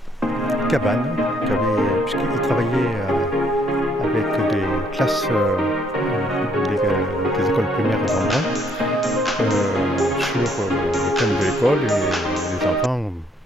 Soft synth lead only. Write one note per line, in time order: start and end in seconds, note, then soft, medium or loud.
0.46 0.54 D#5 medium
0.58 0.66 D#5 medium
1.17 1.39 D#5 medium
1.53 1.74 C5 medium
1.77 1.98 A#4 medium
2.36 2.58 G#4 medium
3.08 3.29 G#4 medium
3.32 3.67 G#4 medium
4.27 4.35 D#5 medium
4.39 4.46 D#5 medium
4.98 5.20 D#5 medium
5.34 5.55 C5 medium
6.53 6.74 G#4 medium
6.77 6.98 C5 medium
7.13 7.60 A#4 medium
8.08 8.16 D#5 medium
8.20 8.27 D#5 medium
8.79 9.01 D#5 medium
9.15 9.36 C5 medium
9.39 9.60 A#4 medium
9.98 10.20 G#4 medium
10.70 10.91 G#4 medium
10.94 11.29 G#4 medium
11.89 11.96 D#5 medium
12.01 12.08 D#5 medium
12.60 12.81 D#5 medium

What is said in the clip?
cabane qu'avait, puisqu'il travaillait euh, avec des classes des, des écoles primaires d'Embrun sur le thème de l'école et les enfants